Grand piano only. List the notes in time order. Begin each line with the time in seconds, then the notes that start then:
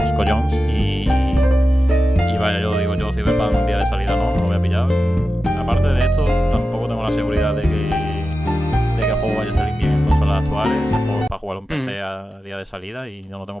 0.00 F5
0.27 G5
1.10 G5
1.37 D5
1.43 C5
1.51 D5
1.91 D#5
2.19 F5
2.72 D#5
3.27 D5
3.54 F5
3.81 G5
4.07 F5
5.46 G5
5.74 D5
6.01 D#5
6.29 F5
7.36 D#5
7.92 G5
8.47 A5
8.73 G5
9.02 D#5
9.57 F#5
10.11 A5
10.66 A#5
10.93 A5
11.21 F#5